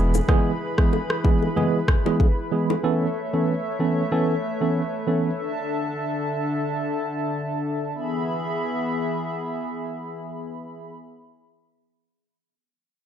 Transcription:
0.00 0.20 E1 medium
0.00 0.19 E3 medium
0.00 2.80 E3 medium
0.00 0.19 G#3 medium
0.00 0.19 B3 medium
0.00 2.80 E4 medium
0.00 0.19 G#4 medium
0.00 2.80 G#4 medium
0.00 5.35 B4 medium
0.00 2.80 B5 medium
0.00 downlifter medium
0.14 high bongo medium
0.14 low bongo medium
0.14 shaker medium
0.28 0.51 E3 medium
0.28 0.51 G#3 medium
0.28 0.51 B3 medium
0.28 0.51 G#4 loud
0.28 kick loud
0.28 cross-stick medium
0.28 low conga medium
0.78 0.98 E3 medium
0.78 0.98 G#3 medium
0.78 0.98 B3 medium
0.78 0.98 G#4 medium
0.78 kick medium
0.78 cross-stick medium
0.93 high bongo medium
1.10 cross-stick medium
1.24 1.46 E3 medium
1.24 1.46 G#3 medium
1.24 1.46 B3 medium
1.24 1.47 G#4 medium
1.24 kick medium
1.24 low bongo medium
1.42 high bongo medium
1.56 1.78 E3 medium
1.56 1.78 G#3 medium
1.56 1.78 B3 medium
1.56 1.79 G#4 loud
1.56 low conga medium
1.88 kick medium
1.88 cross-stick loud
1.88 low conga medium
2.05 2.25 E3 medium
2.05 2.26 G#3 medium
2.05 2.26 B3 medium
2.05 2.26 G#4 medium
2.05 low bongo medium
2.20 kick medium
2.20 high bongo medium
2.52 2.74 E3 medium
2.52 2.74 G#3 medium
2.52 2.74 B3 medium
2.52 2.74 G#4 medium
2.70 high bongo medium
2.70 low bongo medium
2.84 3.06 E3 medium
2.84 5.37 A3 medium
2.84 3.06 B3 medium
2.84 3.06 C#4 medium
2.84 7.91 A4 medium
2.84 3.06 A4 loud
2.84 5.37 C#5 medium
2.84 5.37 E5 medium
3.33 3.53 E3 medium
3.33 3.53 B3 medium
3.33 3.53 C#4 medium
3.33 3.53 A4 medium
3.79 4.02 E3 medium
3.79 4.02 B3 medium
3.79 4.02 C#4 medium
3.79 4.02 A4 medium
4.11 4.34 E3 medium
4.11 4.34 B3 medium
4.11 4.34 C#4 medium
4.11 4.34 A4 loud
4.61 4.81 E3 medium
4.61 4.81 B3 medium
4.61 4.81 C#4 medium
4.61 4.81 A4 medium
5.07 5.29 E3 medium
5.07 5.29 B3 medium
5.07 5.30 C#4 medium
5.07 5.30 A4 medium
5.39 7.92 D3 medium
5.39 7.92 D4 medium
5.39 7.92 E5 medium
5.39 7.92 A5 medium
7.94 10.92 E3 medium
7.94 10.92 B3 medium
7.94 10.92 G#4 medium
7.94 10.92 E5 medium
7.94 10.92 B5 medium

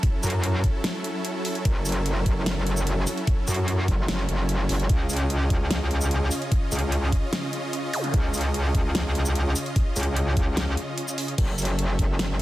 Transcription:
0.00 4.85 F#3 medium
0.00 11.34 C#4 medium
0.00 4.85 E4 medium
0.00 4.85 A4 medium
0.00 kick loud
0.00 closed hi-hat medium
0.23 0.62 F#2 medium
0.23 closed hi-hat medium
0.23 shaker medium
0.27 closed hi-hat medium
0.30 closed hi-hat medium
0.44 closed hi-hat medium
0.64 kick medium
0.64 closed hi-hat medium
0.84 snare loud
0.84 closed hi-hat medium
1.04 closed hi-hat medium
1.25 closed hi-hat medium
1.45 open hi-hat loud
1.55 closed hi-hat soft
1.65 2.24 F#1 loud
1.65 kick loud
1.65 closed hi-hat medium
1.85 closed hi-hat soft
1.85 shaker medium
1.89 closed hi-hat medium
1.92 closed hi-hat medium
2.06 closed hi-hat medium
2.26 3.05 F#1 loud
2.26 kick medium
2.26 closed hi-hat medium
2.46 snare loud
2.46 closed hi-hat medium
2.67 closed hi-hat medium
2.77 shaker medium
2.87 closed hi-hat medium
3.07 open hi-hat loud
3.07 shaker medium
3.17 closed hi-hat soft
3.27 kick loud
3.27 closed hi-hat medium
3.48 3.87 F#2 loud
3.48 closed hi-hat soft
3.48 shaker medium
3.51 closed hi-hat medium
3.54 closed hi-hat medium
3.68 closed hi-hat medium
3.88 4.07 F#1 loud
3.88 kick medium
3.88 closed hi-hat medium
4.08 4.27 F#1 loud
4.08 snare loud
4.08 closed hi-hat medium
4.29 4.68 F#1 loud
4.29 closed hi-hat medium
4.49 closed hi-hat medium
4.69 4.88 F#1 loud
4.69 open hi-hat loud
4.80 closed hi-hat soft
4.89 5.49 C#2 loud
4.89 11.34 C#3 medium
4.89 11.34 F4 medium
4.89 11.34 D#5 medium
4.89 kick loud
4.89 closed hi-hat medium
5.10 closed hi-hat soft
5.10 shaker medium
5.13 closed hi-hat medium
5.17 closed hi-hat medium
5.30 closed hi-hat medium
5.50 6.30 C#2 loud
5.50 kick medium
5.50 closed hi-hat medium
5.71 snare loud
5.71 closed hi-hat medium
5.91 closed hi-hat soft
6.01 shaker medium
6.11 closed hi-hat medium
6.31 open hi-hat loud
6.31 shaker medium
6.42 closed hi-hat soft
6.52 kick loud
6.52 closed hi-hat medium
6.72 7.11 C#2 loud
6.72 closed hi-hat soft
6.72 shaker medium
6.75 closed hi-hat medium
6.79 closed hi-hat medium
6.92 closed hi-hat medium
7.12 kick medium
7.12 closed hi-hat soft
7.33 snare loud
7.33 closed hi-hat medium
7.53 closed hi-hat medium
7.73 closed hi-hat medium
7.93 open hi-hat medium
7.93 zap medium
8.04 closed hi-hat soft
8.14 8.73 C#2 loud
8.14 kick loud
8.14 closed hi-hat medium
8.34 closed hi-hat soft
8.34 shaker medium
8.38 closed hi-hat medium
8.41 closed hi-hat medium
8.54 closed hi-hat medium
8.75 9.54 C#2 loud
8.75 kick medium
8.75 closed hi-hat medium
8.95 snare loud
8.95 closed hi-hat medium
9.15 closed hi-hat medium
9.26 shaker medium
9.35 closed hi-hat medium
9.56 open hi-hat loud
9.56 shaker medium
9.66 closed hi-hat soft
9.76 kick loud
9.76 closed hi-hat medium
9.96 10.35 C#2 loud
9.96 closed hi-hat soft
9.96 shaker medium
10.00 closed hi-hat medium
10.03 closed hi-hat medium
10.16 closed hi-hat medium
10.37 10.55 C#2 loud
10.37 kick medium
10.37 closed hi-hat medium
10.57 10.76 C#2 loud
10.57 snare loud
10.57 closed hi-hat medium
10.77 closed hi-hat medium
10.98 closed hi-hat medium
11.08 shaker medium
11.18 open hi-hat loud
11.28 closed hi-hat soft
11.38 11.97 F#1 loud
11.38 12.41 F#3 medium
11.38 12.41 C#4 medium
11.38 12.41 A4 medium
11.38 12.41 E5 medium
11.38 kick loud
11.38 closed hi-hat medium
11.38 crash medium
11.58 closed hi-hat medium
11.58 shaker medium
11.62 closed hi-hat medium
11.65 closed hi-hat medium
11.79 closed hi-hat medium
11.99 12.41 F#1 loud
11.99 kick medium
11.99 closed hi-hat medium
12.19 snare loud
12.19 closed hi-hat medium

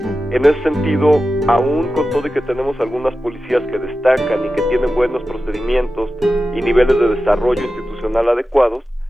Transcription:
0.00 0.72 G2 medium
0.00 0.69 E4 soft
0.00 0.43 G4 medium
0.44 1.12 A4 medium
0.73 1.42 G2 medium
0.73 2.08 G3 soft
0.73 2.08 B3 soft
0.73 2.12 D4 soft
1.13 1.41 G4 medium
1.42 1.82 A2 medium
1.42 1.96 A4 medium
1.83 2.11 B2 medium
1.96 2.11 B4 medium
2.11 4.18 C3 medium
2.11 3.50 C5 medium
2.81 3.49 E4 soft
3.49 4.14 C4 soft
3.49 4.15 E4 soft
3.49 4.17 G4 soft
4.17 6.20 D3 medium
4.17 6.21 F3 soft
4.17 4.85 E4 soft
4.17 4.86 A4 soft
4.17 4.57 D5 loud
4.57 5.95 B4 medium
4.87 6.20 E4 soft
4.87 5.25 A4 soft
5.27 5.53 A4 soft
5.54 6.21 A4 medium
6.22 8.24 F3 medium
6.22 6.88 G#4 medium
6.62 7.56 G4 medium
6.89 8.24 G#4 medium
7.32 8.24 G#3 soft
7.57 8.24 C5 loud

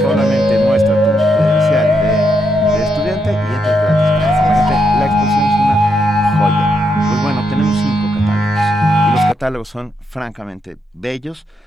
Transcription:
0.00 0.76 G#2 soft
0.00 1.38 D#3 medium
0.00 0.14 G#3 soft
0.08 0.18 D#5 soft
0.14 2.02 G#3 medium
0.14 1.19 C#5 medium
0.77 3.23 G#2 soft
1.17 1.95 D#5 medium
1.38 3.87 D#3 soft
1.95 2.16 E5 medium
2.02 2.61 G#3 soft
2.16 2.40 D#5 medium
2.40 2.61 E5 medium
2.61 4.49 G#3 medium
2.61 3.38 D#5 medium
3.24 5.71 G#2 medium
3.64 4.20 D#5 medium
3.88 6.32 D#3 soft
4.19 4.68 F#5 medium
4.49 5.11 G#3 soft
4.66 4.72 B5 medium
4.71 7.40 G#5 medium
5.11 6.95 G#3 medium
5.71 8.18 G#2 soft
6.32 8.81 D#3 soft
6.95 7.57 G#3 medium
7.57 9.32 G#3 soft
8.18 9.32 G#2 medium
8.56 9.17 G#5 medium
8.81 9.32 D#3 soft
9.15 9.32 F#5 medium

